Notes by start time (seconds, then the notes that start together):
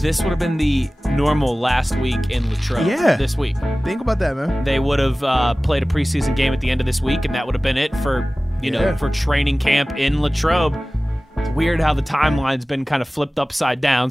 Already playing: E1
0.18 E1 G#3 B3 E4 G#4, cabasa
0.40 G#3 B3 E4 G#4, cabasa
0.60 F#1, cabasa
0.83 cabasa
1.03 G#1 G#3 B3 E4 G#4, cabasa
1.26 G#3 B3 E4 G#4, cabasa
1.47 cabasa
1.68 E1, cabasa
1.89 F#1 G#3 B3 E4 G#4, cabasa
2.11 G#3 B3 E4 G#4, cabasa
2.33 G#1, cabasa, long guiro
2.55 cabasa
2.75 G#3 B3 E4 G#4, cabasa
2.97 G#3 B3 E4 G#4, cabasa
3.20 A1
3.62 B1 A3 C#4 E4 A4
3.84 A3 C#4 E4 A4
4.06 A1
4.48 G#1 A3 C#4 E4 A4
4.69 A3 C#4 E4 A4
4.92 A1
5.34 B1 A3 C#4 E4 A4
5.57 C#2
5.78 E2
6.20 F#1 A3 C#4 E4 A4
6.42 A3 C#4 E4 A4
6.64 E1
7.06 E1 G#3 B3 E4 G#4
7.28 G#3 B3 E4 G#4
7.50 F#1
7.92 G#1 G#3 B3 E4 G#4
8.15 G#3 B3 E4 G#4
8.36 E1
8.78 F#1 G#3 B3 E4 G#4
9.00 G#1 G#3 B3 E4 G#4
9.22 B1
9.64 G#3 B3 E4 G#4
9.87 G#3 B3 E4 G#4
10.08 A1
10.50 B1 A3 C#4 E4 A4
10.72 A3 C#4 E4 A4
10.94 A1
11.36 G#1 A3 C#4 E4 A4
11.58 A3 C#4 E4 A4
11.80 A1
12.22 B1 A3 C#4 E4 A4